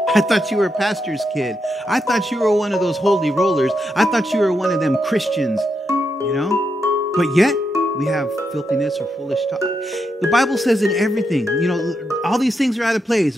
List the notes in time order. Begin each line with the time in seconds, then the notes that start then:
0.07 B4 B5
0.30 D#5
0.52 F#5
0.75 D#5
0.97 F#5
1.20 D#5
1.41 F#5
1.64 D#5
1.85 F#5
2.07 B4 B5
2.41 D#5
2.73 C#5 A#5
3.06 D#5 B5
3.37 C#5 C#6
3.69 D#5
4.00 D#4 B5
4.32 D#5
4.64 C#5 D#6
4.94 D#5
5.26 C#5
5.57 D#5
5.89 C#4 C#6
6.20 G#4
6.51 F#4 B5
6.83 G#4 C#6
7.14 F#4 D#6
7.45 G#4
7.75 E4 C#6
8.06 C#5
8.38 B4 E6
8.69 C#5
9.00 B4
9.31 C#5
9.61 F#4 F#6
9.93 A#4
10.24 G#4 G#6
10.55 A#4
10.85 G#4 A#6
11.17 A#4
11.47 G#4 G#6
11.79 B4
12.10 A#4 D#6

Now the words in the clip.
I thought you were a pastor's kid. I thought you were one of those holy rollers. I thought you were one of them Christians, you know? But yet, we have filthiness or foolish talk. The Bible says in everything, you know, all these things are out of place.